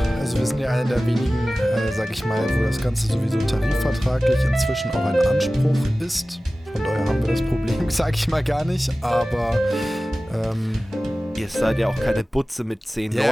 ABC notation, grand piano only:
X:1
M:4/4
L:1/8
Q:"Swing" 1/4=196
K:F
V:1 name="Grand piano"
[B,EAd]2 [A,DGc] z4 z | z6 z [G,CFB]- | [G,CFB]2 z2 [CFBe]3 z | [B,EAd] z6 z |
[G,CFB] z2 [A,DGd]3 z2 | z4 z [A,DGc]3 | z2 [A,DGc] z4 z | z6 z [A,DGc]- |
[A,DGc]2 z4 z [A,DGc]- | [A,DGc]2 z [A,DGc] z2 [B,_E_A_d] [=A,=DGc] |]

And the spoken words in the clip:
also wir sind ja einer der wenigen, äh, sag ich mal, wo das Ganze sowieso tarifvertraglich inzwischen auch ein Anspruch ist. Von daher haben wir das Problem, sag ich mal, gar nicht, aber ähm, Ihr seid ja auch keine Butze mit zehn ja, Leuten.